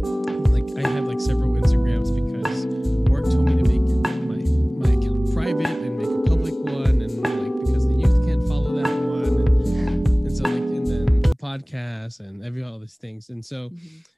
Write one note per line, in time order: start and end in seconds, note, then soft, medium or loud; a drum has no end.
0.00 1.67 F#3 medium
0.00 1.65 G3 soft
0.00 1.67 D4 medium
0.00 0.03 G4 medium
0.00 0.82 G4 medium
0.00 1.67 A4 medium
0.00 1.62 B4 medium
0.05 0.81 B3 medium
0.05 shaker medium
0.28 cross-stick soft
0.45 kick medium
0.45 shaker soft
0.68 shaker soft
0.83 1.62 B3 medium
0.83 1.67 G4 medium
0.83 cross-stick loud
0.83 shaker medium
1.25 1.60 A#1 medium
1.25 shaker medium
1.62 2.00 A1 medium
1.62 2.20 C3 soft
1.62 2.20 G3 soft
1.62 2.21 B3 medium
1.62 2.41 E4 medium
1.62 2.40 B4 medium
1.62 kick loud
1.62 shaker medium
2.05 2.25 G1 medium
2.05 shaker soft
2.43 3.15 C4 medium
2.43 3.20 A4 medium
2.43 cross-stick loud
2.43 shaker medium
2.84 3.27 A1 medium
2.84 shaker soft
3.06 kick medium
3.18 3.25 B4 medium
3.24 3.60 D2 medium
3.24 3.81 C3 medium
3.24 3.81 E3 medium
3.24 3.81 F#3 soft
3.24 3.81 B3 medium
3.24 3.63 C4 medium
3.24 3.66 A4 medium
3.24 shaker medium
3.47 cross-stick soft
3.63 4.01 C2 medium
3.63 4.82 A3 medium
3.63 4.84 F#4 medium
3.63 kick medium
3.63 shaker soft
3.88 shaker soft
4.05 cross-stick loud
4.05 shaker medium
4.45 4.65 D2 loud
4.45 shaker medium
4.83 5.40 G1 loud
4.83 6.01 A3 soft
4.83 5.45 B3 medium
4.83 6.01 F#4 medium
4.83 5.49 G4 medium
4.83 kick loud
4.83 shaker medium
5.26 shaker soft
5.46 5.96 D4 medium
5.46 6.00 B4 medium
5.65 cross-stick loud
5.65 shaker medium
5.98 6.05 G#4 medium
6.04 7.16 C4 medium
6.04 7.22 A4 medium
6.04 shaker soft
6.26 kick medium
6.45 shaker medium
6.67 cross-stick soft
6.85 kick medium
6.85 shaker soft
7.09 shaker soft
7.18 7.25 F#4 medium
7.23 8.02 B3 medium
7.23 8.00 G4 medium
7.23 cross-stick loud
7.23 shaker medium
7.65 8.00 C2 medium
7.65 shaker medium
8.03 8.40 B1 loud
8.03 9.61 F3 medium
8.03 9.62 A3 soft
8.03 8.65 D4 medium
8.03 8.69 B4 medium
8.03 kick loud
8.03 shaker medium
8.45 8.65 A1 loud
8.45 shaker soft
8.66 8.85 C4 medium
8.66 8.82 A4 medium
8.83 9.04 D4 medium
8.83 9.02 A4 medium
8.83 cross-stick loud
8.83 shaker medium
9.23 9.66 B1 medium
9.23 10.42 B3 medium
9.23 10.42 G#4 medium
9.23 shaker soft
9.47 kick medium
9.65 10.00 E1 loud
9.65 10.20 F3 medium
9.65 10.21 G#3 soft
9.65 10.21 D4 medium
9.65 shaker medium
9.87 cross-stick soft
10.05 10.41 D1 loud
10.05 kick medium
10.05 shaker soft
10.29 shaker soft
10.44 11.22 B3 medium
10.44 11.27 G#4 medium
10.44 cross-stick loud
10.44 shaker medium
10.85 11.05 E1 medium
10.85 shaker medium
11.08 kick medium
11.24 11.32 A1 loud
11.24 11.32 E4 medium
11.24 11.32 B4 loud
11.24 kick loud
11.24 closed hi-hat loud
11.24 shaker medium